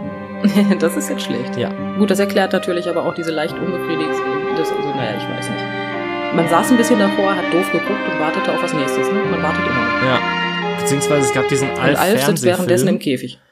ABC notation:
X:1
M:6/8
L:1/16
Q:3/8=41
K:Cm
V:1 name="Violin"
G8- G2 z2 | c4 a2 g4 f2 | e4 d2 c6 | d4 b2 a4 f2 |]
V:2 name="Grand piano"
G,, d G d c d G,, d G d =B d | C,,2 C2 [Ec]2 =B,,,2 ^G,2 [Fd]2 | C,,2 G,2 G2 e2 G2 e2 | F,,2 A,2 F2 d2 F2 d2 |]
V:3 name="Viola"
c6 d2 e2 f2 | G6 D6- | D6 E2 F2 G2 | F6 A6 |]
V:4 name="Cello"
G,8- G,2 z2 | C4 A2 G4 F2 | E4 D2 C6 | D4 B2 A4 F2 |]